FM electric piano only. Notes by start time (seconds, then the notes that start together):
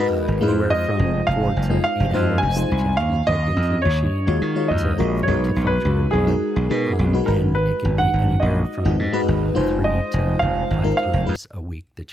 Already playing: A#4
0.00 G#3 D#4 F#4 B4
0.41 G#3 D#4 F4 B4
0.48 C5
1.70 G#3 D#4 F4 D#5
2.13 G#3 D#4 F4 C5
2.56 G#3 D#4 F4 C5
4.27 G#3 F4 F#4 C#5
4.55 G#3 F4 F#4 C#5
4.98 G#3 F4 F#4 A#4
5.27 G#3 D#4 F#4 B4
6.27 G#3 D#4 F#4 A#4
6.69 G#3 D#4 F#4 B4
7.13 G#3 D#4 F#4 B4
7.27 G#3 D#4 F#4 B4
8.84 G#3 D#4 F#4 G#4
9.13 G#3 D#4 F#4 B4
9.55 G#3 D#4 F4 C5
10.83 G#3 D#4 F4 A#4
11.26 G#3 D#4 F4 B4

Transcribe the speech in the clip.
uh, anywhere from four to eight hours that you have to be plugged into the machine mm-hmm. to for it to filter your blood. Um, and it can be anywhere from uh, three to five times a week that